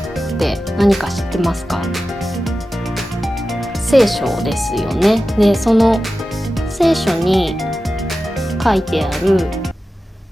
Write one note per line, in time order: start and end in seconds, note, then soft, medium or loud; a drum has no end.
0.00 0.39 D#3 medium
0.00 2.42 G3 medium
0.00 0.39 A#3 medium
0.00 0.26 A#3 medium
0.00 4.48 F4 medium
0.00 0.26 F4 medium
0.00 0.26 G4 medium
0.00 0.18 D#5 loud
0.00 0.26 D#5 medium
0.00 closed hi-hat medium
0.16 0.54 D#2 loud
0.16 0.25 C4 medium
0.16 2.21 C5 loud
0.16 open hi-hat medium
0.29 0.37 A#3 medium
0.29 closed hi-hat soft
0.41 2.44 C3 medium
0.41 4.48 F3 medium
0.41 0.57 C4 medium
0.41 0.57 F4 medium
0.41 0.50 F4 loud
0.41 0.57 G4 medium
0.41 0.57 F5 medium
0.41 kick loud
0.41 closed hi-hat loud
0.55 closed hi-hat medium
0.67 0.96 F2 medium
0.67 0.98 C4 medium
0.67 0.98 F4 medium
0.67 0.98 G4 medium
0.67 0.98 D5 medium
0.67 muted clean electric guitar stroke soft
0.67 closed hi-hat medium
0.80 0.88 G4 medium
0.80 kick loud
0.80 closed hi-hat medium
0.92 snare medium
0.92 clap loud
0.92 closed hi-hat medium
0.92 tambourine medium
1.06 1.20 F2 medium
1.06 1.14 G4 medium
1.06 closed hi-hat medium
1.18 1.57 F3 loud
1.18 1.34 C4 medium
1.18 1.34 F4 medium
1.18 1.34 G4 medium
1.18 1.34 D5 loud
1.18 muted clean electric guitar stroke soft
1.18 kick medium
1.18 closed hi-hat medium
1.32 1.40 D#4 medium
1.32 closed hi-hat medium
1.44 1.60 C4 medium
1.44 1.53 C4 medium
1.44 1.60 F4 medium
1.44 1.60 G4 medium
1.44 1.60 D#5 loud
1.44 kick loud
1.44 closed hi-hat medium
1.57 muted clean electric guitar stroke soft
1.57 closed hi-hat medium
1.69 2.08 F2 medium
1.69 1.93 C4 loud
1.69 1.93 F4 medium
1.69 1.93 G4 medium
1.69 1.93 F5 loud
1.69 closed hi-hat loud
1.83 1.91 A#3 medium
1.83 closed hi-hat medium
1.95 muted clean electric guitar stroke soft
1.95 snare medium
1.95 clap loud
1.95 closed hi-hat medium
1.95 tambourine medium
2.09 2.31 C4 medium
2.09 2.31 F4 medium
2.09 2.32 G4 medium
2.09 2.32 F5 loud
2.09 closed hi-hat medium
2.21 2.59 F2 loud
2.21 2.30 C4 medium
2.21 open hi-hat medium
2.34 2.42 A#3 medium
2.34 closed hi-hat soft
2.46 4.50 D3 medium
2.46 4.49 A#3 medium
2.46 2.55 A#3 loud
2.46 2.62 D4 medium
2.46 2.62 F4 medium
2.46 2.62 A#4 medium
2.46 2.62 F5 loud
2.46 kick loud
2.46 closed hi-hat medium
2.60 closed hi-hat medium
2.72 3.02 A#1 medium
2.72 3.03 D4 loud
2.72 3.03 F4 medium
2.72 3.03 A#4 medium
2.72 3.03 F5 loud
2.72 muted clean electric guitar stroke soft
2.72 closed hi-hat medium
2.86 2.94 D4 medium
2.86 closed hi-hat medium
2.98 snare medium
2.98 clap loud
2.98 closed hi-hat medium
2.98 tambourine medium
3.11 3.25 A#1 medium
3.11 3.19 F4 medium
3.11 closed hi-hat medium
3.23 3.62 A#2 loud
3.23 3.39 D4 medium
3.23 3.39 F4 medium
3.23 3.39 A#4 medium
3.23 3.40 F5 medium
3.23 3.50 G5 loud
3.23 muted clean electric guitar stroke soft
3.23 kick loud
3.23 closed hi-hat medium
3.37 3.45 D4 medium
3.37 closed hi-hat medium
3.49 3.58 C4 medium
3.49 3.65 D4 medium
3.49 3.65 F4 medium
3.49 3.65 A#4 medium
3.49 4.00 F5 loud
3.49 3.65 F5 medium
3.49 closed hi-hat medium
3.63 muted clean electric guitar stroke soft
3.63 closed hi-hat medium
3.74 4.13 A#1 medium
3.74 3.98 D4 medium
3.74 3.98 F4 medium
3.74 3.98 A#4 medium
3.74 3.98 F5 medium
3.74 kick loud
3.74 closed hi-hat medium
3.88 3.96 A#3 medium
3.88 closed hi-hat medium
4.00 4.53 F5 loud
4.00 snare medium
4.00 clap loud
4.00 closed hi-hat loud
4.00 tambourine medium
4.14 4.37 D4 medium
4.14 4.37 F4 medium
4.14 4.37 A#4 medium
4.14 4.37 C5 medium
4.14 closed hi-hat medium
4.26 4.64 A#1 loud
4.26 4.35 C4 medium
4.26 open hi-hat medium
4.39 4.48 A#3 medium
4.39 closed hi-hat soft
4.51 6.55 C3 medium
4.51 8.58 D#3 medium
4.51 6.55 G#3 medium
4.51 4.61 G#3 loud
4.51 4.67 C4 medium
4.51 6.55 D#4 medium
4.51 4.68 D#4 medium
4.51 4.68 G#4 medium
4.51 4.68 D#5 medium
4.51 5.03 G#5 loud
4.51 kick loud
4.51 closed hi-hat loud
4.66 closed hi-hat medium
4.77 5.07 G#1 medium
4.77 5.08 C4 medium
4.77 5.08 D#4 medium
4.77 5.08 G#4 medium
4.77 5.08 D#5 medium
4.77 muted clean electric guitar stroke soft
4.77 closed hi-hat medium
4.91 4.99 C4 medium
4.91 kick medium
4.91 closed hi-hat medium
5.03 snare medium
5.03 clap loud
5.03 closed hi-hat medium
5.03 tambourine medium
5.16 5.30 G#1 loud
5.16 5.25 D#4 medium
5.16 closed hi-hat medium
5.28 5.67 G#2 loud
5.28 5.44 C4 medium
5.28 5.44 D#4 medium
5.28 5.44 G#4 medium
5.28 5.45 D#5 loud
5.28 muted clean electric guitar stroke soft
5.28 kick loud
5.28 closed hi-hat medium
5.42 5.50 D#4 medium
5.42 closed hi-hat medium
5.54 5.70 C4 medium
5.54 5.63 C4 medium
5.54 5.70 D#4 medium
5.54 5.70 G#4 medium
5.54 5.70 D#5 loud
5.54 kick loud
5.54 closed hi-hat medium
5.68 muted clean electric guitar stroke soft
5.68 closed hi-hat medium
5.80 6.18 G#1 medium
5.80 6.03 C4 loud
5.80 6.03 D#4 medium
5.80 6.03 G#4 medium
5.80 6.03 D#5 loud
5.80 kick loud
5.80 closed hi-hat loud
5.93 6.01 A#3 medium
5.93 closed hi-hat medium
6.05 muted clean electric guitar stroke soft
6.05 snare medium
6.05 clap loud
6.05 closed hi-hat loud
6.05 tambourine medium
6.19 6.42 C4 medium
6.19 6.42 D#4 medium
6.19 6.42 G#4 medium
6.19 6.42 D#5 loud
6.19 closed hi-hat medium
6.31 6.70 G#1 loud
6.31 6.40 C4 medium
6.31 open hi-hat medium
6.45 6.53 A#3 medium
6.45 closed hi-hat soft
6.57 9.71 G3 medium
6.57 6.73 A#3 loud
6.57 8.60 A#3 medium
6.57 6.66 D#4 loud
6.57 9.71 F4 medium
6.57 6.73 F4 medium
6.57 6.73 G4 medium
6.57 6.73 D#5 loud
6.57 kick loud
6.57 closed hi-hat loud
6.71 closed hi-hat medium
6.82 7.12 D#2 medium
6.82 7.13 A#3 loud
6.82 7.13 F4 medium
6.82 7.13 G4 medium
6.82 7.13 D#5 loud
6.82 muted clean electric guitar stroke soft
6.82 closed hi-hat medium
6.96 7.04 F4 medium
6.96 closed hi-hat medium
7.08 snare medium
7.08 clap loud
7.08 closed hi-hat medium
7.08 tambourine medium
7.21 7.35 D#2 medium
7.21 7.30 G4 medium
7.21 closed hi-hat medium
7.33 7.72 D#3 loud
7.33 7.49 A#3 medium
7.33 7.50 F4 medium
7.33 7.50 G4 medium
7.33 7.50 F5 medium
7.33 7.61 G5 loud
7.33 muted clean electric guitar stroke soft
7.33 kick loud
7.33 closed hi-hat medium
7.47 7.55 D#4 medium
7.47 closed hi-hat medium
7.59 7.75 A#3 medium
7.59 7.68 C4 medium
7.59 7.75 F4 medium
7.59 7.75 G4 medium
7.59 7.75 A#4 medium
7.59 7.84 F5 loud
7.59 closed hi-hat medium
7.73 muted clean electric guitar stroke soft
7.73 closed hi-hat medium
7.85 8.24 D#2 medium
7.85 8.08 A#3 medium
7.85 8.08 F4 medium
7.85 8.08 G4 medium
7.85 8.08 D#5 medium
7.85 8.12 F5 loud
7.85 kick loud
7.85 closed hi-hat medium
7.98 8.06 A#3 medium
7.98 closed hi-hat medium
8.10 8.36 D#5 loud
8.10 muted clean electric guitar stroke soft
8.10 snare medium
8.10 clap loud
8.10 closed hi-hat loud
8.10 tambourine medium
8.24 8.47 A#3 medium
8.24 8.47 F4 medium
8.24 8.47 G4 medium
8.24 8.47 D#5 medium
8.24 closed hi-hat medium
8.36 8.75 D#2 loud
8.36 8.45 C4 medium
8.36 9.71 C5 loud
8.36 open hi-hat medium
8.50 8.58 A#3 medium
8.50 closed hi-hat soft
8.62 9.71 C3 medium
8.62 9.71 F3 medium
8.62 8.78 C4 medium
8.62 8.71 F4 loud
8.62 8.78 F4 medium
8.62 8.78 G4 medium
8.62 8.78 F5 medium
8.62 kick loud
8.62 closed hi-hat loud
8.76 closed hi-hat medium
8.87 9.17 F2 medium
8.87 9.18 C4 medium
8.87 9.18 F4 medium
8.87 9.18 G4 medium
8.87 9.18 F5 medium
8.87 muted clean electric guitar stroke soft
8.87 closed hi-hat medium
9.01 9.09 G4 medium
9.01 kick medium
9.01 closed hi-hat medium
9.13 snare medium
9.13 clap loud
9.13 closed hi-hat medium
9.13 tambourine medium
9.27 9.40 F2 medium
9.27 9.35 G4 medium
9.27 closed hi-hat medium
9.39 9.71 F3 loud
9.39 9.55 C4 medium
9.39 9.55 F4 medium
9.39 9.55 G4 medium
9.39 9.55 F5 loud
9.39 muted clean electric guitar stroke soft
9.39 kick loud
9.39 closed hi-hat medium
9.52 9.60 D#4 medium
9.52 closed hi-hat medium
9.64 9.71 C4 medium
9.64 9.71 F4 medium
9.64 9.71 G4 medium
9.64 9.71 F5 loud
9.64 kick loud
9.64 closed hi-hat medium